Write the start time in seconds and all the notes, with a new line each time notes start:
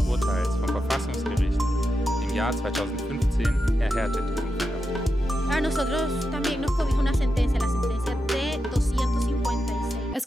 0.00 A#1 A#3 D4 G4
0.21 G4 D6, closed hi-hat
0.45 A#4, closed hi-hat
0.68 C2 D4, cross-stick, closed hi-hat
0.91 G4, clap, closed hi-hat
1.14 A#4, closed hi-hat
1.26 cross-stick
1.37 A#1 D4, kick, closed hi-hat
1.60 C6, closed hi-hat
1.83 closed hi-hat
2.06 A#5, closed hi-hat
2.29 closed hi-hat
2.52 closed hi-hat
2.76 D4, clap, closed hi-hat
2.99 G4, closed hi-hat
3.22 A1, kick, closed hi-hat
3.44 A#1 D4 F6, kick, closed hi-hat
3.68 F1 F3 C4 E4 A4 E5, kick, closed hi-hat
3.90 F4 E6, closed hi-hat
4.14 A4, closed hi-hat
4.37 E4, cross-stick, closed hi-hat
4.60 F4, clap, closed hi-hat
4.83 A4, closed hi-hat
4.95 cross-stick
5.05 F1 E4, kick, closed hi-hat
5.30 D6, closed hi-hat
5.52 closed hi-hat
5.75 E6, closed hi-hat
5.99 closed hi-hat
6.21 closed hi-hat
6.45 E4, clap, closed hi-hat
6.68 F1 F4 C6, kick, closed hi-hat
6.80 cross-stick
6.91 F1, kick, closed hi-hat
7.14 F1 E4, kick, closed hi-hat
7.37 A#1 A#3 D4, kick, closed hi-hat
7.60 G4 D6, closed hi-hat
7.83 A#4, closed hi-hat
8.06 C2 D4, cross-stick, closed hi-hat
8.29 G4, clap, closed hi-hat
8.52 A#4, closed hi-hat
8.64 cross-stick
8.76 A#1 D4, kick, closed hi-hat
8.98 C6, closed hi-hat
9.22 closed hi-hat
9.45 A#5, closed hi-hat
9.68 closed hi-hat
9.91 closed hi-hat